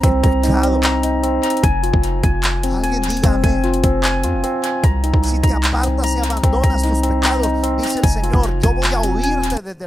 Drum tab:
HH |x-----x-----x-----x-----x-----x-----x-----x-x-x-|x-----x-----x-----x-----x-----x-----x-----x-x-x-|x-----x-----x--x--x-----x-----x-----x-----x-----|x-----x-----x-----x-----x-----x-----x-----x-x-x-|
CP |------------------------x-----------------------|------------------------x-----------------------|------------------------x-----------------------|------------------------x-----------------------|
BD |o-----o-----------------------------------------|o--------o--------o-----------------------------|o-----o-----------o-----------------------------|o--------o--------o-----------------------------|

HH |x-----x-----x-----x-----x-----x-----x-----x-x-x-|x-----x-----x-----x-----x-----x-----x-----x-x---|
CP |------------------------x-----------------------|------------------------x-----------------------|
BD |o-----o-----------------------------------------|o--------o--------o-----------------------------|